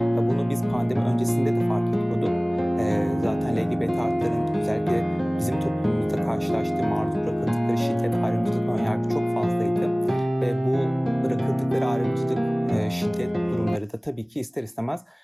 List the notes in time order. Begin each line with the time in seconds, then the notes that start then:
Already playing: A#2 F3 G#3 C#4 F4
0.30 F3
0.63 G#3
0.95 A#2
1.28 F4
1.60 F3
1.93 G#3
2.26 F2 F4
2.58 C4
2.90 D#3
3.23 G#3
3.56 F2
3.88 F4
4.21 D#3
4.54 G#3
4.87 F2 F4
5.19 C4
5.52 D#3
5.84 G#3
6.17 F2
6.49 F4
6.82 D#3
7.14 G#3
7.47 A#2 F4
7.80 C#4
8.12 F3
8.45 G#3
8.78 A#2
9.10 F4
9.43 F3
9.76 G#3
10.08 C3 G4
10.41 C4
10.73 E3
11.06 A#3
11.39 C3
11.71 G4
12.04 E3
12.36 A#3
12.69 F2
13.02 G#3
13.35 F3
13.67 F4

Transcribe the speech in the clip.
Ya bunu biz pandemi öncesinde de fark ediyorduk. E, zaten LGBT artıların özellikle bizim toplumumuzda karşılaştığı maruz bırakıldıkları şiddet, ayrımcılık, önyargı çok fazlaydı. Ve bu bırakıldıkları ayrımcılık, e, şiddet durumları da tabii ki ister istemez